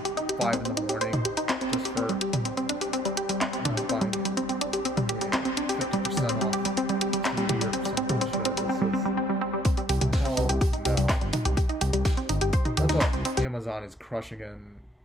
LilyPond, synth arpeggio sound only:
\new Staff \with { instrumentName = "Synth arpeggio sound" } { \time 4/4 \key c \minor \tempo 4 = 125 g'16 ees'16 g'16 g16 c'16 c'16 ees'16 g'16 c''16 ees'16 g'16 ees'16 c'16 c'16 c'16 g'16 | c'16 g16 g'16 g16 c'16 c'16 d'16 g'16 c'16 g16 g'16 g16 c'16 c'16 d'16 g'16 | c'16 g16 g'16 g16 c'16 c'16 d'16 g'16 c'16 g16 g'16 g16 c'16 c'16 d'16 g'16 | c'16 g16 g'16 g16 c'16 g16 g'16 g16 c'16 g16 g'16 g16 c'16 g16 g'16 g16 |
c'16 g16 c'16 g16 c'16 g16 c'16 g16 c'16 g16 c'16 g16 c'16 g16 c'16 g16 | <c' c''>16 <g g'>16 <g' g''>16 <g g'>16 <c' c''>16 <c' c''>16 <ees' ees''>16 <g' g''>16 <g' g''>16 <ees' ees''>16 <g' g''>16 <g g'>16 <c' c''>16 <g g'>16 <ees' ees''>16 <g' g''>16 | <g' g''>16 <ees' ees''>16 <g' g''>16 <g g'>16 <g' g''>16 <c' c''>16 <ees' ees''>16 <g' g''>16 <c'' c'''>16 <ees' ees''>16 <g' g''>16 <ees' ees''>16 <c' c''>16 <c' c''>16 <c' c''>16 <g' g''>16 | }